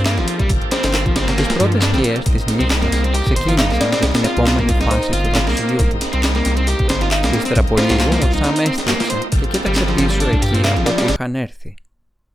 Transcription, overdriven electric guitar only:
0.06 A#3
0.18 F3
0.39 G3
0.72 C4
1.06 F3
1.16 C4
1.28 A#3
1.60 F3
1.82 D4
1.94 C4
2.60 C4
2.82 A#3
3.04 C4
3.14 G4
3.36 C5
3.48 F4
3.58 D#4
3.71 A#3
3.92 C4
4.24 F4
4.59 A#3
4.69 F4
4.81 D#4
5.13 F4
5.47 A#3
6.13 C4
6.35 A#3
6.57 C4
6.67 G4
6.89 C5
7.01 F4
7.11 D#4
7.23 A#3
7.46 C4
7.78 F4
8.12 A#3
8.22 F4
8.34 D#4
8.66 C4
8.88 A#3
9.00 A#3
9.10 C5
9.66 G3
9.88 F3
10.10 G3
10.20 D4
10.42 G4
10.54 C4
10.64 A#3
10.76 F3
10.98 G3

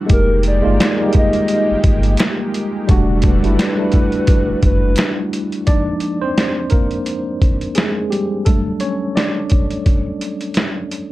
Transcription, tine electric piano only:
Already playing: G3 A3 D4 E4
0.06 G#3 A#3 D#4 G4
0.62 G#3 A#3 D#4 F4
1.01 G3 A#3 D#4 G4
1.08 G#3
2.87 G3 A3 D4 F#4
3.42 G3 A3 D4 E4
3.77 G3 A3 D4 E4
5.67 F3 G#3 A#3 D4 D#4 D5
6.21 C4 C5
6.70 A#3 A#4
7.75 G#3 G#4
8.10 G3 G4
8.45 F#3 G3 A3 D4 A4
8.81 C#4 C#5
9.16 D4 D5

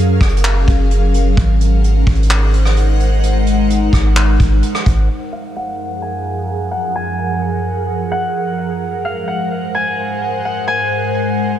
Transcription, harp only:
5.32 F5
5.56 F#5
6.02 G#5
6.71 F#5
6.95 G#5
8.12 F#5
9.05 F5
9.28 F#5
9.75 G#5
10.45 F#5
10.68 G#5

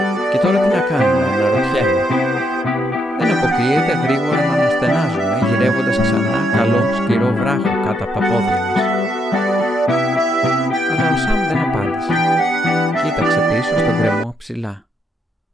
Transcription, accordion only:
Already playing: D5
0.43 D5
0.71 B4
0.99 C5
3.23 G5
3.51 F#5
4.07 E5
4.34 D5
4.90 E5
5.18 E5
5.45 C#5
8.23 F#5
8.78 E5
9.33 D5
9.88 E5
10.17 E5
10.73 G5
12.12 G5
12.39 F#5
12.95 E5
13.23 D5
14.05 B4

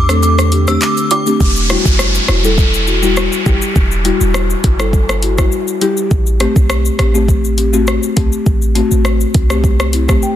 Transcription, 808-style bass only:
Already playing: E2
1.40 E1
1.85 F#1
2.29 E1
3.46 G1
3.76 E1
4.21 E1
4.64 G1
6.11 A1
6.56 B1
6.99 A1
8.17 C2
8.46 A1
8.91 A1
9.35 C2

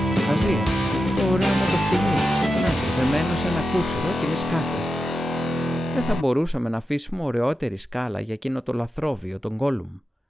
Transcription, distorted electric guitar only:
Already playing: C3 G3
0.16 C3 G3
0.42 C3 G3
0.67 C3 G3 C4
0.92 C3 G3
1.17 C3 G3
1.42 C3 G3 C4
1.67 G#2 D#3 G#3
1.93 G#2 D#3
2.16 D3 A3 D4
2.41 D3 A3
2.66 E2 B2
2.70 E3

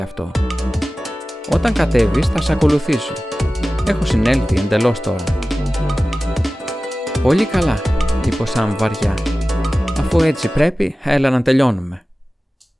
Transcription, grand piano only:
0.35 D4 F#4 A4 B4 C#5
0.58 D4 F#4 A4 B4 C#5
0.97 D4 F#4 A4 B4 C#5
1.05 D4 F#4 A4 B4 C#5
1.52 D4 F#4 A4 B4 C#5
1.99 D4 F#4 A4 B4 C#5
2.23 D4 F#4 A4 B4 C#5
2.46 D4 F#4 A4 B4 C#5
2.85 D4 F#4 A4 B4 C#5
2.93 D4 F#4 A4 B4 C#5
3.32 D4 F#4 A4 B4 C#5
3.63 D4 F#4 A4 B4 C#5
3.87 D4 F#4 A4 B4 C#5
4.10 D4 E4 G4 A4 B4
4.33 D4 E4 G4 A4 B4
4.72 D4 E4 G4 A4 B4
4.80 D4 E4 G4 A4 B4
5.27 D4 E4 G4 A4 B4
5.74 D4 E4 G4 A4 B4
5.98 D4 E4 G4 A4 B4
6.21 D4 E4 G4 A4 B4
6.60 D4 E4 G4 A4 B4
6.68 D4 E4 G4 A4 B4
7.07 D4 E4 G4 A4 B4
7.30 D4 E4 G4 A4 C#5
7.62 D4 E4 G4 A4 C#5
7.85 D4 F#4 A4 B4 C#5
8.09 D4 F#4 A4 B4 C#5
8.47 D4 F#4 A4 B4 C#5
8.55 D4 F#4 A4 B4 C#5
9.02 D4 F#4 A4 B4 C#5
9.49 D4 F#4 A4 B4 C#5
9.73 D4 F#4 A4 B4 C#5
9.96 D4 F#4 A4 B4 C#5
10.35 D4 F#4 A4 B4 C#5
10.43 D4 F#4 A4 B4 C#5

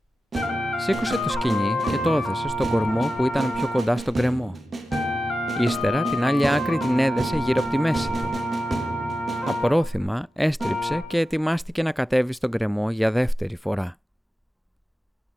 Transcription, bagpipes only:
0.35 A#2 A#3 G5
0.42 F5
0.49 G5
0.73 F5
1.06 D#5 G5
1.30 C5
1.37 A#4
1.43 C5
1.84 C5 D5
2.07 D5
2.25 A#4
4.91 A#2 A#3 G5
5.30 F5
5.56 G5
5.60 F5
5.67 D#5
6.25 D5
6.36 D5
6.44 C5
6.69 D5
6.74 C5
6.81 A#4
9.43 C5
9.47 A#4
10.61 A#2 A#3 A#4

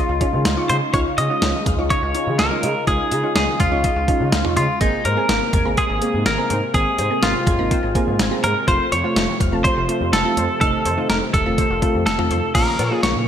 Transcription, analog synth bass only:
0.09 C#2
0.33 C#3
0.45 C#2
0.69 C#3
0.94 C#2
1.18 C#3
1.42 C#2
1.66 C#2
1.78 C#2
2.03 C#2
2.27 C#3
2.39 C#2
2.63 C#3
2.87 C#2
3.12 C#3
3.36 C#2
3.60 C#2
3.72 C#2
3.96 C#2
4.20 C#3
4.32 C#2
4.57 C#3
4.81 G#1
5.05 G#2
5.29 G#1
5.53 G#1
5.65 G#1
5.90 G#1
6.14 G#2
6.26 G#1
6.50 G#2
6.74 G#1
6.98 G#2
7.23 G#1
7.47 G#1
7.59 G#1
7.83 G#1
8.07 G#2
8.19 G#1
8.44 G#2
8.68 F1
8.92 F2
9.16 F1
9.40 F1
9.52 F1
9.77 F1
10.01 F2
10.13 F1
10.37 F2
10.61 F1
10.85 F2
11.10 F1
11.34 F1
11.46 F1
11.70 F1
11.94 F2
12.06 F1
12.30 F2
12.55 A#1
12.79 A#2
13.03 A#1
13.15 A#2

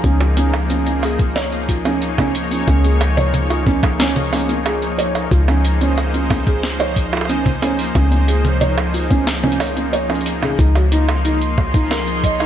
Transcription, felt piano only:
0.04 C#4
0.37 C#4
0.70 C#4
0.86 C#4
1.03 G#4
1.36 C#5
1.69 F4
1.85 C#4
2.18 C#4
2.51 C#4
2.68 C#4
2.84 G#4
3.17 C#5
3.50 F4
3.67 C#4
3.99 C#4
4.32 C#4
4.49 C#4
4.65 G#4
4.98 C#5
5.31 F4
5.48 C#4
5.81 C#4
6.14 C#4
6.30 C#4
6.47 G#4
6.80 C#5
7.13 F4
7.29 C#4
7.62 C#4
7.95 C#4
8.12 C#4
8.28 G#4
8.61 C#5
8.94 F4
9.10 C#4
9.43 C#4
9.60 C#5
9.76 C#4
9.93 C#5
10.09 C#4
10.42 C#3
10.59 D#4
10.75 F#4
10.92 D#4
11.25 D#4
11.74 D#4
11.91 A#4
12.24 D#5
12.40 D#4

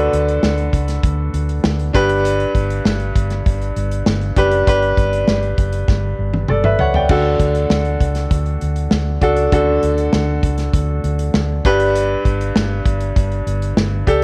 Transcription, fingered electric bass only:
0.13 D2
0.43 D2
0.73 C#2
1.03 D2
1.34 D2
1.64 D2
1.94 G1
2.55 G1
2.85 G1
3.16 G1
3.46 G1
3.76 G1
4.07 G1
4.37 F#1
4.68 G1
4.98 G1
5.28 G1
5.58 F#1
5.88 G1
6.19 G1
6.49 G1
6.80 C#2
7.10 D2
7.40 D2
7.70 D2
8.01 C#2
8.31 D2
8.62 D2
8.92 D2
9.22 C#2
9.52 D2
9.83 D2
10.14 D2
10.43 C#2
10.74 D2
11.04 D2
11.35 D2
11.65 G1
12.25 G1
12.56 G1
12.86 G1
13.17 G1
13.46 G1
13.77 G1
14.07 C#2

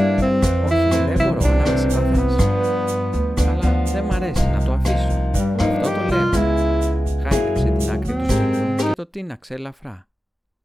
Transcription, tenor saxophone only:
Already playing: D4
0.22 C4
0.70 E4
1.20 E4
1.44 D4
1.93 C4
2.18 B3
5.38 G3
5.55 A#3
5.71 D4
5.87 G4
6.11 F4
6.36 E4
8.08 C4
8.82 D#4

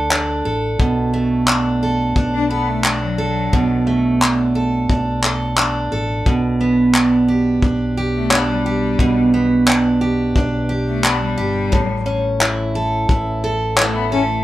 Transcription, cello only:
2.34 D4
2.51 B3
2.68 A3
3.02 F#3
8.16 A3
8.33 B3
8.50 G3
10.88 A3
11.05 B3
11.22 G3
13.79 A3
13.95 B3
14.13 C#4
14.29 A3

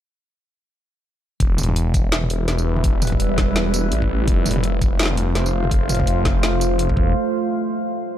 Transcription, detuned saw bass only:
1.40 E1
2.48 E1
2.84 E1
3.92 A1
4.28 F1
5.35 F1
5.71 F1
6.97 E1

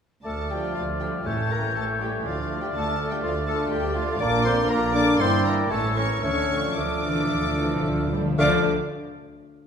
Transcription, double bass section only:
0.25 D2
0.76 D2
1.26 A1
1.76 A1
2.25 D2
2.74 D2
3.23 D2
3.72 D2
4.21 A#1
4.71 A#1
5.20 G1
5.71 A1
6.24 D2
6.78 D2
7.31 D2
7.86 D2
8.39 D2

